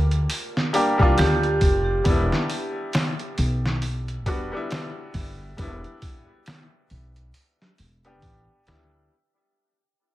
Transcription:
Already playing: upright bass D2, upright piano G3 A#3 D4 F4
0.11 closed hi-hat
0.30 open hi-hat
0.57 snare
0.73 upright piano G3 A#3 D4 G4, open hi-hat
0.98 upright bass C2, upright piano G3 A#3 D4, kick
1.02 upright piano F4
1.18 upright bass D2, vibraphone G4, snare, open hi-hat
1.43 closed hi-hat
1.61 upright bass F1, kick, open hi-hat
2.04 upright bass E1, upright piano G3 B3 D4, kick, open hi-hat
2.09 upright piano E4
2.32 snare
2.50 open hi-hat
2.93 snare, open hi-hat
3.19 closed hi-hat
3.38 upright bass B1, open hi-hat
3.66 snare
3.82 open hi-hat
4.08 closed hi-hat
4.26 upright bass E1, upright piano G3 B3 D4 F#4, kick, open hi-hat
4.52 upright piano G3 B3 D4
4.56 upright piano E4
4.71 snare, open hi-hat
5.14 upright bass G1, kick, open hi-hat
5.57 upright bass E1, upright piano G3 B3 D4, kick, open hi-hat
5.62 upright piano E4
5.84 closed hi-hat
6.02 kick, open hi-hat
6.46 snare, open hi-hat
6.90 upright bass B1, open hi-hat
7.16 closed hi-hat
7.34 open hi-hat
7.62 snare
7.78 upright bass E1, open hi-hat
8.05 upright piano G3 B3 D4 G4, closed hi-hat
8.22 upright bass A1, kick, open hi-hat
8.67 upright bass D2, upright piano G3 B3 D4 E4, snare, open hi-hat

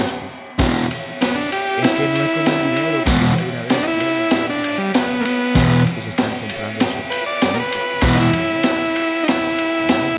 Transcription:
0.58 distorted electric guitar E2 B2 E3, kick, snare, ride
0.91 ride
1.21 transistor combo organ B3, snare, ride
1.35 transistor combo organ D4
1.52 transistor combo organ G4, ride
1.83 transistor combo organ E4, snare, ride
2.15 ride
2.46 snare, ride
2.76 ride
3.06 distorted electric guitar E2 B2 E3, kick, snare, ride
3.38 ride
3.70 transistor combo organ D4, snare, ride
3.83 transistor combo organ D#4
3.87 transistor combo organ E4
4.00 ride
4.31 snare, ride
4.50 transistor combo organ D4
4.64 ride
4.78 transistor combo organ G3
4.94 transistor combo organ B3, snare, ride
5.21 transistor combo organ A#3
5.25 transistor combo organ B3, ride
5.55 distorted electric guitar E2 B2 E3, kick, snare, ride
5.87 ride
6.18 snare, ride
6.49 ride
6.80 snare, ride
7.10 transistor combo organ B4, ride
7.26 transistor combo organ D5
7.42 snare, ride
7.54 transistor combo organ A#4
7.59 transistor combo organ B4
7.72 ride
8.01 distorted electric guitar E2 B2 E3, kick, snare, ride
8.15 transistor combo organ D#4
8.20 transistor combo organ E4
8.33 ride
8.63 snare, ride
8.96 ride
9.23 transistor combo organ D#4
9.28 transistor combo organ E4, snare, ride
9.59 ride
9.89 snare, ride

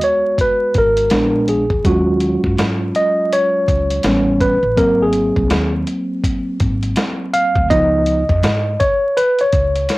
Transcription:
Already playing: tine electric piano G#3 B3 F#4
0.01 tine electric piano C#5, closed hi-hat
0.38 tine electric piano B4, kick, closed hi-hat
0.74 upright bass G#1, tine electric piano A#4, kick, closed hi-hat
0.97 closed hi-hat
1.10 upright bass A#1, tine electric piano G#3 B3 D4, snare, closed hi-hat
1.48 tine electric piano G#4, closed hi-hat
1.70 upright bass E2, kick
1.84 upright bass D#2, tine electric piano F#3 G#3 C#4 F4 F#4, kick, closed hi-hat
2.20 closed hi-hat
2.44 upright bass F#2, kick
2.57 upright bass G#2, snare, closed hi-hat
2.95 tine electric piano D#5, closed hi-hat
3.33 tine electric piano C#5, closed hi-hat
3.68 upright bass C#2, kick, closed hi-hat
3.91 closed hi-hat
4.03 upright bass A1, tine electric piano G3 B3 C#4, snare, closed hi-hat
4.41 tine electric piano B4, kick, closed hi-hat
4.63 upright bass A1
4.76 upright bass G#1, tine electric piano F#3 A#3 C4 A#4, kick, closed hi-hat
5.02 tine electric piano G#4
5.13 closed hi-hat
5.36 upright bass C2, kick
5.50 upright bass D#2, snare, closed hi-hat
5.87 closed hi-hat
6.24 kick, closed hi-hat
6.60 upright bass G#1, kick, closed hi-hat
6.83 closed hi-hat
6.96 snare, closed hi-hat
7.33 tine electric piano F5, closed hi-hat
7.55 upright bass D2, kick
7.70 upright bass C#2, tine electric piano F3 B3 D#4 D#5, kick, closed hi-hat
8.06 closed hi-hat
8.29 upright bass F2, kick
8.43 upright bass G#2, snare, closed hi-hat
8.80 tine electric piano C#5, kick, closed hi-hat
9.17 tine electric piano B4, closed hi-hat
9.39 tine electric piano C#5, closed hi-hat
9.53 upright bass C#2, kick, closed hi-hat
9.76 closed hi-hat
9.89 snare, closed hi-hat

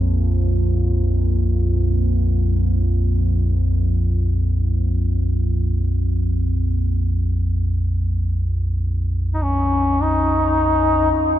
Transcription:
Already playing: synth drone A#1 F2
9.34 duduk D#4
9.43 duduk C#4
10.02 duduk D#4
11.14 synth drone A#1 F2, duduk F4

